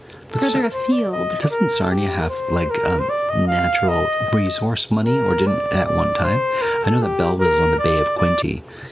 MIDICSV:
0, 0, Header, 1, 2, 480
1, 0, Start_track
1, 0, Key_signature, -2, "major"
1, 0, Tempo, 395778
1, 386, Time_signature, 3, 2, 24, 8
1, 6618, Tempo, 388601
1, 10284, End_track
2, 0, Start_track
2, 0, Title_t, "Flugelhorn"
2, 0, Program_c, 0, 56
2, 391, Note_on_c, 0, 69, 65
2, 733, Note_off_c, 0, 69, 0
2, 759, Note_on_c, 0, 70, 55
2, 811, Note_off_c, 0, 70, 0
2, 882, Note_on_c, 0, 72, 61
2, 1117, Note_on_c, 0, 74, 54
2, 1135, Note_off_c, 0, 72, 0
2, 1347, Note_off_c, 0, 74, 0
2, 1354, Note_on_c, 0, 75, 65
2, 1696, Note_off_c, 0, 75, 0
2, 1720, Note_on_c, 0, 74, 58
2, 1773, Note_off_c, 0, 74, 0
2, 1826, Note_on_c, 0, 70, 75
2, 2202, Note_on_c, 0, 69, 60
2, 2221, Note_off_c, 0, 70, 0
2, 2300, Note_off_c, 0, 69, 0
2, 2308, Note_on_c, 0, 67, 59
2, 2677, Note_on_c, 0, 70, 50
2, 2695, Note_off_c, 0, 67, 0
2, 2775, Note_off_c, 0, 70, 0
2, 2783, Note_on_c, 0, 72, 67
2, 3276, Note_on_c, 0, 70, 77
2, 3294, Note_off_c, 0, 72, 0
2, 3628, Note_on_c, 0, 72, 74
2, 3646, Note_off_c, 0, 70, 0
2, 3751, Note_on_c, 0, 74, 75
2, 3769, Note_off_c, 0, 72, 0
2, 3997, Note_on_c, 0, 75, 67
2, 4016, Note_off_c, 0, 74, 0
2, 4205, Note_off_c, 0, 75, 0
2, 4213, Note_on_c, 0, 77, 75
2, 4711, Note_on_c, 0, 75, 80
2, 4729, Note_off_c, 0, 77, 0
2, 5661, Note_off_c, 0, 75, 0
2, 6130, Note_on_c, 0, 70, 72
2, 6627, Note_on_c, 0, 74, 75
2, 6646, Note_off_c, 0, 70, 0
2, 7107, Note_off_c, 0, 74, 0
2, 7113, Note_on_c, 0, 74, 75
2, 7580, Note_on_c, 0, 72, 85
2, 7599, Note_off_c, 0, 74, 0
2, 8050, Note_on_c, 0, 70, 75
2, 8069, Note_off_c, 0, 72, 0
2, 8323, Note_on_c, 0, 69, 66
2, 8341, Note_off_c, 0, 70, 0
2, 8555, Note_on_c, 0, 67, 71
2, 8573, Note_off_c, 0, 69, 0
2, 8912, Note_off_c, 0, 67, 0
2, 9013, Note_on_c, 0, 70, 96
2, 9459, Note_off_c, 0, 70, 0
2, 9495, Note_on_c, 0, 74, 85
2, 9942, Note_off_c, 0, 74, 0
2, 9978, Note_on_c, 0, 74, 86
2, 10284, Note_off_c, 0, 74, 0
2, 10284, End_track
0, 0, End_of_file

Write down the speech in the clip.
But further Sar- afield. Doesn't Sarnia have like um, natural resource money, or didn't at one time? I know that Belleville's on the Bay of Quinte,